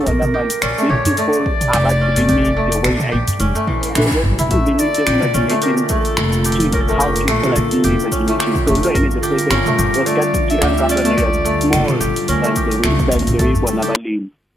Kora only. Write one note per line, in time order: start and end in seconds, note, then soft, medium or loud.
0.00 0.78 A3 medium
0.00 0.62 C#4 medium
0.00 0.34 G4 medium
0.34 0.90 G4 medium
0.62 2.01 C#4 medium
0.78 1.18 A3 medium
0.90 1.73 G4 medium
1.18 2.16 A3 medium
1.74 2.29 G4 medium
2.01 3.40 C#4 medium
2.17 2.56 A3 medium
2.29 3.12 G4 medium
2.57 3.55 A3 medium
3.12 4.53 G4 medium
3.40 5.14 C#4 medium
3.55 4.51 A3 medium
3.68 3.94 E3 medium
3.95 4.56 E3 medium
4.39 5.95 E4 medium
4.51 5.50 A3 medium
5.07 5.62 G4 medium
5.34 6.73 C#4 medium
5.50 5.90 A3 medium
5.62 6.45 G4 medium
5.90 6.89 A3 medium
6.45 7.01 G4 medium
6.73 8.12 C#4 medium
6.89 7.28 A3 medium
7.01 7.84 G4 medium
7.28 8.27 A3 medium
7.84 8.39 G4 medium
8.12 9.51 C#4 medium
8.28 8.67 A3 medium
8.39 9.23 G4 medium
8.67 9.66 A3 medium
9.23 9.78 G4 medium
9.51 10.89 C#4 medium
9.67 10.06 A3 medium
9.79 10.62 G4 medium
10.07 11.05 A3 medium
10.62 11.17 G4 medium
10.90 12.28 C#4 medium
11.05 11.44 A3 medium
11.17 12.00 G4 medium
11.45 12.44 A3 medium
12.00 12.56 G4 medium
12.29 13.96 C#4 medium
12.44 12.84 A3 medium
12.56 13.82 G4 medium
12.84 13.39 A3 medium
13.40 13.96 A3 medium
13.83 13.94 G4 medium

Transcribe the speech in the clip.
mona man these people are dreamy the way I do Yeah. so you don't have to limit your imagination to how people are seeing your imagination. So when as a person was kati kirang ka lwana you are small than the way than the way bona balemi